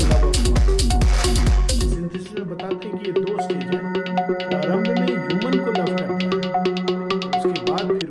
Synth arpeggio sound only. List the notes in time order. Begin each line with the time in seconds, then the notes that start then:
0.11 F#5
0.23 F#4
0.45 F#4
0.68 G4
0.90 F#5
1.02 F#4
1.24 F#4
1.47 F#4
1.58 F#4
1.69 C5
1.81 F#4
1.92 F#4
2.14 F#4
2.37 G4
2.59 F#5
2.71 F#4
2.93 F#4
3.16 G4
3.39 F#5
3.50 F#4
3.72 F#4
3.95 G4
4.17 F#5
4.29 F#4
4.51 F#4
4.74 G4
4.97 F#5
5.08 F#4
5.30 F#4
5.53 G4
5.75 F#5
5.87 F#4
6.09 F#4
6.32 G4
6.54 F#5
6.65 F#4
6.88 F#4
7.11 G4
7.33 F#5
7.44 F#4
7.67 F#4
7.90 G4